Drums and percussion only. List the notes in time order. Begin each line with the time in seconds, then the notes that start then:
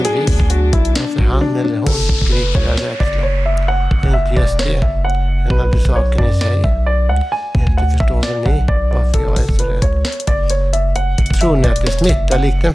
0.05 closed hi-hat
0.27 kick, open hi-hat
0.40 kick
0.50 closed hi-hat
0.73 kick, closed hi-hat
0.85 closed hi-hat
0.95 snare, closed hi-hat
1.18 kick
1.87 kick, crash
2.09 kick
2.21 kick
2.55 kick
2.77 snare
3.00 kick
3.91 kick
4.03 kick
4.37 kick
4.59 snare
4.82 kick
5.50 kick
5.73 kick
5.85 kick
6.18 kick
6.41 snare
6.64 kick
7.55 kick
7.67 kick
8.00 kick
8.23 snare
8.46 kick
8.68 kick
9.14 kick, closed hi-hat
9.36 kick, open hi-hat
9.49 kick
9.59 closed hi-hat
9.82 kick, closed hi-hat
10.05 snare, closed hi-hat
10.12 closed hi-hat
10.20 closed hi-hat
10.27 kick, closed hi-hat
10.50 closed hi-hat
10.73 closed hi-hat
10.96 closed hi-hat
11.18 kick, closed hi-hat, open hi-hat
11.26 closed hi-hat
11.30 kick, closed hi-hat
11.41 closed hi-hat
11.64 kick, closed hi-hat
11.76 closed hi-hat
11.87 snare, closed hi-hat
11.93 closed hi-hat
11.99 closed hi-hat
12.04 closed hi-hat
12.09 kick, closed hi-hat
12.31 closed hi-hat